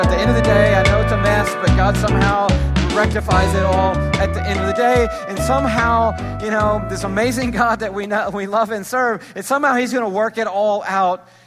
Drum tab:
CC |------------------------------------------------|x-----------------------------------------------|------------------------------------------------|
HH |x-----x--x--x-----x--x--x-----x--x--x-----o--x--|x-----x--x--x-----x--x--x-----x--x--x-----x--x--|x-----x--x--x-----x--x--x-----x--x--x-----x--x--|
SD |------------r--------r--o---o---o---o---o-------|------------r-----r-----------------r-----------|------------r-----------------------r-----------|
FT |--------------------------------------------o---|------------------------------------------------|------------------------------------------------|
BD |o-----------o-----------o-----------o-----------|o-----------o-----------o-----------o-----------|o-----------o-----------o-----------o-----------|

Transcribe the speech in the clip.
At the end of the day, I know it's a mess, but God somehow rectifies it all at the end of the day. And somehow, you know, this amazing God that we, know, we love and serve, and somehow He's going to work it all out